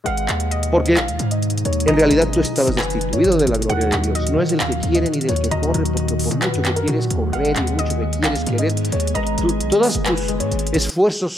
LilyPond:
<<
  \new Staff \with { instrumentName = "Synth pluck" } { \time 4/4 \key gis \dorian \tempo 4 = 132 eis''4 dis''2. | ais''2 gis''2 | fis''4 dis''2. | ais''2 fis''4 r4 |
eis''4 dis''2. | ais''2 gis''2 | }
  \new Staff \with { instrumentName = "Grand piano" } { \time 4/4 \key gis \dorian fis''2 eis''8. dis''8. cis''8 | dis''2 b'8. cis''4~ cis''16 | fis''2 eis''8. dis''8. cis''8 | dis''2 b'8. ais'16 fis'4 |
fis''2 eis''8. dis''8. cis''8 | dis''2 b'8. cis''4~ cis''16 | }
  \new Staff \with { instrumentName = "Grand piano" } { \time 4/4 \key gis \dorian <gis gis' b' dis''>1 | <gis gis' b' dis''>1 | <dis dis' fis' ais'>1 | <dis dis' fis'>1 |
<gis gis' b' dis''>1 | <gis gis' b' dis''>2~ <gis gis' b' dis''>8 <gis gis' b' dis''>4. | }
  \new Staff \with { instrumentName = "Ambient pad" } { \clef bass \time 4/4 \key gis \dorian << { <b, dis dis'>1~ | <b, dis dis'>1 | <fis fis'>1~ | <fis fis'>1 |
<gis gis'>1~ | <gis gis'>1 | } \\ { gis1 | fis1 | ais,1~ | ais,1 |
b1~ | b1 | } >> }
  \new Staff \with { instrumentName = "808-style bass" } { \clef bass \time 4/4 \key gis \dorian gis,,8 dis,4. ais,,16 dis,16 gis,4 dis,8 | gis,,8 gis,,8 b,,16 r8 fis,,4 gis,16 gis,,8 gis,,8 | dis,8 dis,4 dis8 dis,8 dis,8 r8 dis,8 | dis,8 dis,4~ dis,16 ais,8 fis,8. ais,8 dis,8 |
gis,,8 dis,4. ais,,16 dis,16 gis,4 dis,8 | gis,,8 gis,,8 b,,16 r8 fis,,4 gis,16 gis,,8 gis,,8 | }
  \new DrumStaff \with { instrumentName = "Drums" } \drummode { \time 4/4 hh16 hh16 <hc hh>16 hh16 hh16 hh8 hh16 <hc hh>16 hh16 hh16 hh16 \tuplet 3/2 { hh16 hh16 hh16 hh16 hh16 hh16 } | hh16 hh16 hh16 hh16 hh16 hh16 hho16 hh16 <hc hh>16 hh16 hh16 hh16 \tuplet 3/2 { hh16 hh16 hh16 hh16 hh16 hh16 } | hh16 hh16 <hc hh>16 hh16 hh16 hh8 hh16 <hc hh>16 hh16 hh16 hh16 \tuplet 3/2 { hh16 hh16 hh16 hh16 hh16 hh16 } | hh16 hh16 hh16 hh16 hh16 hh16 hho16 hh16 <hc hh>16 hh16 <hc hh>16 hh16 hh8 hh8 |
hh16 hh16 <hc hh>16 hh16 hh16 hh8 hh16 <hc hh>16 hh16 hh16 hh16 \tuplet 3/2 { hh16 hh16 hh16 hh16 hh16 hh16 } | hh16 hh16 hh16 hh16 hh16 hh16 hho16 hh16 <hc hh>16 hh16 hh16 hh16 \tuplet 3/2 { hh16 hh16 hh16 hh16 hh16 r16 } | }
>>